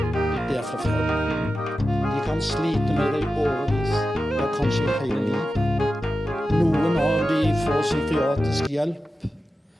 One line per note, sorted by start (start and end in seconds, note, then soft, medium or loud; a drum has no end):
0.00 0.37 D#2 loud
0.00 0.13 F4 medium
0.00 0.13 G#4 medium
0.13 0.33 G3 medium
0.13 0.33 A#3 soft
0.13 0.36 D#4 medium
0.13 0.34 D#4 soft
0.13 0.39 G4 loud
0.13 0.34 G4 medium
0.13 darbuka tek medium
0.27 darbuka tek soft
0.35 0.52 A#1 medium
0.35 0.61 F4 medium
0.35 0.60 A#4 medium
0.35 darbuka tek medium
0.50 darbuka tek soft
0.59 0.80 G3 soft
0.59 0.80 A#3 soft
0.59 0.81 D#4 soft
0.59 0.81 G4 medium
0.59 darbuka tek medium
0.77 0.85 C#4 medium
0.77 0.88 F4 medium
0.83 1.32 D#2 loud
0.83 1.56 D#4 loud
0.83 1.55 A#4 loud
0.83 darbuka dum medium
0.98 darbuka tek soft
1.07 1.27 G3 soft
1.07 1.27 A#3 soft
1.07 1.28 D#4 soft
1.07 1.28 G4 medium
1.07 darbuka tek medium
1.21 darbuka tek soft
1.31 1.46 A#1 medium
1.31 darbuka tek medium
1.45 darbuka dum soft
1.55 1.75 G3 medium
1.55 1.75 A#3 medium
1.55 1.75 D#4 medium
1.55 1.76 G4 medium
1.55 darbuka tek medium
1.66 darbuka tek medium
1.78 2.08 C#2 loud
1.78 2.06 F4 medium
1.78 darbuka dum medium
1.92 darbuka tek soft
2.01 2.22 G#3 medium
2.01 2.22 C#4 soft
2.01 2.22 F4 soft
2.01 2.23 G#4 medium
2.01 2.27 G#4 medium
2.16 darbuka tek soft
2.25 2.55 G#1 medium
2.25 2.49 A#4 medium
2.25 darbuka tek medium
2.40 darbuka tek soft
2.49 2.69 G#3 soft
2.49 2.69 C#4 medium
2.49 2.70 F4 medium
2.49 2.70 G#4 medium
2.49 2.76 G#4 medium
2.49 darbuka tek medium
2.64 darbuka tek soft
2.74 3.02 C#2 loud
2.74 3.00 F4 medium
2.74 darbuka dum medium
2.87 darbuka tek soft
2.96 3.16 G#3 medium
2.96 3.16 C#4 soft
2.96 3.16 F4 soft
2.96 3.11 G4 medium
2.96 3.17 G#4 medium
2.96 darbuka tek medium
3.11 3.21 G4 medium
3.11 darbuka tek soft
3.21 3.49 G#1 medium
3.21 darbuka tek medium
3.25 3.72 F4 medium
3.36 darbuka tek soft
3.43 3.63 G#3 medium
3.43 3.63 C#4 medium
3.43 3.63 F4 soft
3.43 3.64 G#4 medium
3.43 darbuka tek medium
3.58 darbuka tek soft
3.68 3.96 G#1 loud
3.68 3.95 G4 medium
3.68 darbuka dum medium
3.82 darbuka tek soft
3.90 4.10 G#3 medium
3.90 4.10 C4 medium
3.90 4.10 D#4 soft
3.90 4.10 G#4 medium
3.90 4.19 G#4 loud
3.90 darbuka tek medium
4.06 darbuka tek soft
4.15 4.43 D#2 medium
4.15 4.33 A#4 medium
4.15 darbuka tek medium
4.29 4.42 C5 medium
4.29 darbuka tek soft
4.35 4.56 G#3 soft
4.35 4.56 C4 soft
4.35 4.57 D#4 soft
4.35 4.57 G#4 medium
4.35 darbuka tek medium
4.40 4.65 G#4 medium
4.53 darbuka tek soft
4.62 4.90 A#1 loud
4.62 4.86 A#4 loud
4.62 darbuka dum medium
4.77 darbuka tek soft
4.84 5.04 A#3 medium
4.84 5.04 C#4 soft
4.84 5.04 F4 medium
4.84 5.05 A#4 medium
4.84 4.97 C5 loud
4.84 darbuka tek medium
5.00 darbuka tek soft
5.09 5.37 G#2 medium
5.09 5.58 A#4 medium
5.09 darbuka tek medium
5.24 darbuka tek soft
5.30 5.50 A#3 soft
5.30 5.51 C#4 soft
5.30 5.51 F4 soft
5.30 5.52 A#4 medium
5.30 darbuka tek medium
5.55 5.83 C#2 loud
5.55 5.79 F4 loud
5.55 darbuka dum medium
5.69 darbuka tek soft
5.78 5.98 G#3 medium
5.78 5.98 C#4 soft
5.78 5.99 F4 medium
5.78 5.90 G#4 loud
5.78 5.99 G#4 medium
5.78 darbuka tek medium
6.02 6.31 G#1 medium
6.02 6.24 A#4 medium
6.02 darbuka tek medium
6.16 darbuka tek soft
6.26 6.45 G#3 soft
6.26 6.45 C#4 soft
6.26 6.45 F4 soft
6.26 6.46 G#4 medium
6.26 6.34 G#4 medium
6.26 darbuka tek medium
6.32 6.42 G4 medium
6.40 6.50 G#4 medium
6.40 darbuka tek soft
6.50 6.78 C#2 loud
6.50 6.62 G#4 loud
6.50 darbuka dum medium
6.63 6.75 G#4 medium
6.63 darbuka tek soft
6.72 6.92 G#3 medium
6.72 6.92 C#4 soft
6.72 6.92 F4 soft
6.72 6.92 G#4 medium
6.72 7.00 A#4 medium
6.72 darbuka tek medium
6.86 darbuka tek soft
6.96 7.24 G#1 medium
6.96 7.24 C5 loud
6.96 darbuka tek medium
7.10 darbuka tek soft
7.18 7.38 G#3 soft
7.18 7.39 C#4 soft
7.18 7.39 F4 soft
7.18 7.39 G#4 medium
7.18 7.46 C#5 medium
7.18 darbuka tek medium
7.32 darbuka tek soft
7.43 7.72 G#1 loud
7.43 7.67 F4 loud
7.43 darbuka dum medium
7.56 darbuka tek soft
7.65 7.85 G#3 medium
7.65 7.85 C4 medium
7.65 7.86 D#4 medium
7.65 7.86 G#4 medium
7.65 darbuka tek medium
7.70 7.94 G#4 loud
7.79 darbuka tek soft
7.90 8.19 D#2 medium
7.90 8.15 A#4 medium
7.90 darbuka tek medium
8.02 darbuka tek soft
8.13 8.32 G#3 soft
8.13 8.33 C4 soft
8.13 8.33 D#4 soft
8.13 8.34 G#4 medium
8.13 8.26 A#4 medium
8.13 darbuka tek medium
8.27 darbuka tek soft
8.36 8.66 D#2 medium
8.36 8.67 G4 medium
8.36 darbuka dum medium
8.48 darbuka tek soft
8.60 8.67 G3 medium
8.60 8.67 A#3 medium
8.60 8.67 D#4 medium
8.60 8.67 G4 medium
8.60 darbuka tek medium